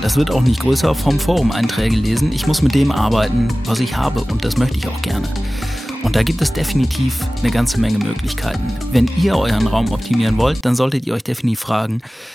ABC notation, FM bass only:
X:1
M:4/4
L:1/16
Q:"Swing 16ths" 1/4=113
K:Gm
V:1 name="FM bass" clef=bass
G,,,3 D,,3 z G,,,3 G,,, z2 G,,,3 | G,,,3 D,,3 z G,,,3 G,,, z2 G,,,3 | G,,,3 D,,3 z G,,,3 G,,, z2 G,,,3 | G,,,3 D,,3 z G,,,3 G,,, z2 G,,,3 |
G,,,3 D,,3 z G,,,3 G,,, z2 G,,,3 |]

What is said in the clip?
Das wird auch nicht größer vom Forum-Einträge lesen. Ich muss mit dem arbeiten, was ich habe und das möchte ich auch gerne. Und da gibt es definitiv eine ganze Menge Möglichkeiten. Wenn ihr euren Raum optimieren wollt, dann solltet ihr euch definitiv fragen,